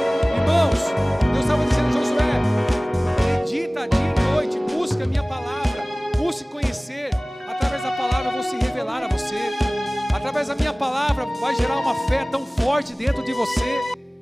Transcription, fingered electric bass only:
0.37 0.44 F#1 medium
0.47 0.64 F#2 medium
0.97 1.14 G1 loud
1.21 1.38 G#1 loud
1.45 1.62 G#1 medium
1.71 1.88 B1 medium
2.32 2.40 G#1 medium
2.43 2.61 G#2 loud
2.93 3.10 F1 loud
3.18 3.35 F#1 loud
3.92 4.09 F#1 loud
4.17 4.34 G#1 loud

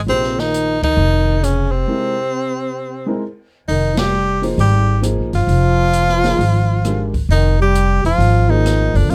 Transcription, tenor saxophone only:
0.09 0.41 C4 loud
0.40 0.83 D#4 medium
0.84 1.46 D#4 loud
1.44 1.73 C#4 medium
1.72 3.23 C4 medium
3.68 4.00 D#4 medium
3.99 4.43 G4 loud
4.61 5.02 G4 medium
5.35 7.11 F4 loud
7.31 7.58 D#4 medium
7.62 8.02 G4 medium
8.06 8.52 F4 loud
8.50 8.98 D#4 medium
8.97 9.12 D4 medium
9.10 9.14 F4 medium

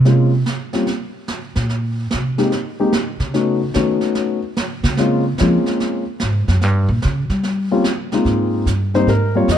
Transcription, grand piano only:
0.05 0.30 G#3 medium
0.05 0.30 A#3 soft
0.05 0.30 C4 soft
0.05 0.30 C#4 soft
0.05 0.30 F4 medium
0.73 0.86 G3 medium
0.73 0.86 A#3 soft
0.73 0.86 C4 soft
0.73 0.86 C#4 soft
0.73 0.86 F4 medium
2.38 2.50 G#3 medium
2.38 2.51 A#3 medium
2.38 2.51 C4 soft
2.38 2.51 D#4 medium
2.38 2.51 G4 medium
2.80 2.92 G#3 medium
2.80 2.92 A#3 medium
2.80 2.92 C4 medium
2.80 2.92 D#4 medium
2.80 2.92 G4 medium
3.34 3.58 A3 medium
3.34 3.58 B3 soft
3.34 3.58 C#4 soft
3.34 3.59 D#4 medium
3.34 3.59 F#4 medium
3.75 4.37 A3 medium
3.75 4.37 B3 soft
3.75 4.38 C#4 medium
3.75 4.38 D#4 soft
3.75 4.38 F#4 medium
4.98 5.22 G#3 medium
4.98 5.23 A#3 medium
4.98 5.23 C4 medium
4.98 5.23 C#4 medium
4.98 5.23 F4 medium
5.39 6.02 G#3 medium
5.39 6.02 A#3 medium
5.39 6.02 C4 soft
5.39 6.02 C#4 soft
5.39 6.02 F4 medium
7.71 7.83 G3 medium
7.71 7.84 A#3 medium
7.71 7.84 C4 medium
7.71 7.84 C#4 medium
7.71 7.84 F4 medium
8.13 8.64 G#3 medium
8.13 8.65 A#3 medium
8.13 8.65 C4 medium
8.13 8.65 D#4 medium
8.13 8.65 F4 medium
8.94 9.06 G3 medium
8.94 9.07 A#3 medium
8.94 9.07 C4 medium
8.94 9.07 D#4 medium
8.94 9.09 C5 medium
9.09 9.36 A#4 medium
9.35 9.48 G3 medium
9.35 9.48 A#3 medium
9.35 9.48 C4 medium
9.35 9.48 F4 medium
9.35 9.49 C#5 medium
9.52 9.57 D#5 medium

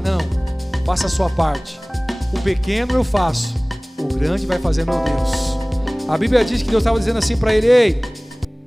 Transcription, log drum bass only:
0.05 0.29 D#2 loud
0.32 0.69 C2 loud
0.74 1.09 C2 loud
1.13 1.37 C2 loud
2.21 2.45 A#1 loud
2.48 2.85 A#1 loud
2.90 3.25 A#1 medium
3.29 3.77 A#2 loud
4.10 4.39 A#1 loud
4.37 4.61 G1 loud
4.64 5.02 G1 loud
5.06 5.41 G1 loud
5.45 5.69 G1 medium
6.53 6.78 F1 loud
6.80 7.18 C2 loud
7.22 7.63 C2 medium
7.61 8.10 C3 loud

